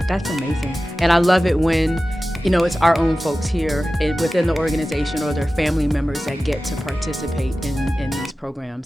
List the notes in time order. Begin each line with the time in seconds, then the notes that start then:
Already playing: F#3 G#3 B3 D#4 F#4 A#4
0.01 G#5, kick, cabasa
0.14 G#2
0.25 B3 F#4 A#4 B5, open hi-hat, low conga, cabasa
0.38 finger snap, cabasa
0.50 G#2 B3 F#4 A#4 G#5, kick, cabasa
0.63 G#5, finger snap, low conga
0.74 G#1 F#3, open hi-hat, high conga, cabasa
0.88 cabasa
0.99 G#1 B3 F#4 A#4, finger snap, kick, mid tom, cabasa
1.12 D#3
1.24 open hi-hat, cabasa
1.36 D#2, cabasa
1.48 G#3, kick, cabasa
1.61 F#3, cabasa
1.72 G#1, kick, mid tom, open hi-hat, low conga, cabasa
1.86 F#5, high conga, cabasa
1.97 kick, cabasa
2.10 D#1, cabasa
2.22 open hi-hat, cabasa
2.35 finger snap, high conga, low conga, cabasa
2.46 G#1 B3, kick, cabasa
2.60 finger snap, high conga, cabasa
2.71 G#1 F#3, mid tom, open hi-hat, cabasa
2.84 high conga, low conga, cabasa
2.96 G#1 G#3 B3 F#4 G#4 A#4 D#5, finger snap, kick, mid tom, cabasa
3.09 D#3
3.20 open hi-hat, cabasa
3.33 D#2, cabasa
3.45 G#3, kick, cabasa
3.58 F#3, cabasa
3.69 G#1 G#3, mid tom, open hi-hat, cabasa
3.83 G#5, high conga, cabasa
3.94 G#5, kick, cabasa
4.07 G#2 F#5
4.18 B3 F#4 A#4, open hi-hat, low conga, cabasa
4.32 finger snap, cabasa
4.43 G#2 B3 F#4 A#4, kick, cabasa
4.56 finger snap, low conga
4.67 G#1 F#3, open hi-hat, high conga, cabasa
4.82 cabasa
4.92 G#1 G#3 B3 F#4 A#4 F#5, finger snap, kick, mid tom, cabasa
5.06 D#3
5.17 open hi-hat, cabasa
5.30 D#2, cabasa
5.41 G#3, kick, cabasa
5.55 F#3, cabasa
5.66 G#1 G#3, kick, mid tom, open hi-hat, cabasa
5.79 high conga, cabasa
5.91 kick, cabasa
6.04 G#2
6.15 B3 F#4 A#4, open hi-hat, cabasa
6.28 finger snap, high conga, low conga, cabasa
6.40 G#2 B3, kick, cabasa
6.53 finger snap, high conga
6.64 G#1 F#3, open hi-hat, cabasa
6.77 high conga, low conga, cabasa
6.89 G#1 G#3 B3 F#4 A#4 D#5, finger snap, kick, mid tom, cabasa
7.02 D#3
7.13 open hi-hat, cabasa
7.27 D#2, cabasa
7.38 G#3, kick, cabasa
7.51 F#3, cabasa
7.62 G#1 G#3, mid tom, open hi-hat, cabasa
7.76 G#5, high conga, cabasa
7.87 G#5, kick, cabasa
8.00 G#2
8.12 B3 F#4 A#4 B5, open hi-hat, low conga, cabasa
8.25 finger snap, cabasa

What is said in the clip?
That's amazing, and I love it when you know, it's our own folks here within the organization or their family members that get to participate in, in these programs.